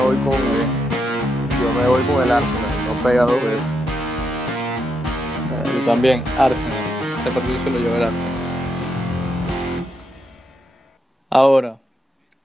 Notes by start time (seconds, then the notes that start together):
0.01 C#2 C#3 G#3
0.32 C#2 C#3 G#3 C#4, kick, crash
0.60 C#2 C#3 G#3
0.90 A#2 A#3 F4 A#4, snare, crash
1.19 C#2 C#3 G#3
1.51 C#2 C#3 G#3 C#4, kick, snare
1.80 high tom
1.94 F2 F3 C4 F4
2.10 mid tom
2.25 C#3 C#4 G#4, mid tom
2.38 C#2 C#3 G#3, floor tom
2.53 D#2 D#3 A#3, floor tom
2.69 D#2 D#3 A#3 D#4, kick, open hi-hat
2.98 D#2 D#3 A#3
3.28 C#3 C#4 G#4 C#5, snare, open hi-hat
3.58 D#2 D#3 A#3
3.87 D#2 D#3 A#3 D#4, kick, open hi-hat
4.18 kick
4.47 A#2 A#3 F4 A#4, snare, open hi-hat
4.76 D#2 D#3 A#3
5.04 D#2 D#3 A#3 D#4, kick, open hi-hat
5.36 D#2 D#3 A#3
5.65 C#3 C#4 G#4 C#5, snare, open hi-hat
5.96 D#2 D#3 A#3
6.25 D#2 D#3 A#3 D#4, kick, open hi-hat
6.56 kick
6.70 G#2 G#3 D#4 G#4
6.85 snare, open hi-hat
7.00 D#3 D#4 A#4
7.15 D#2 D#3 A#3
7.30 F2 F3 C4
7.44 F1 F2 C3 F3, kick, crash
7.76 kick, crash
7.91 crash
8.06 kick, crash
8.20 crash
8.36 kick, crash
8.50 crash
8.66 kick, crash
8.81 snare
8.96 high tom
9.11 mid tom
9.26 mid tom
9.40 floor tom
9.47 F1 F2 C3 F3, kick, snare, crash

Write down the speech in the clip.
voy con bien. yo me voy con el Arsenal, no pega dos veces. Yo también, Arsenal. Este partido se lo lleva el Arsenal. Ahora,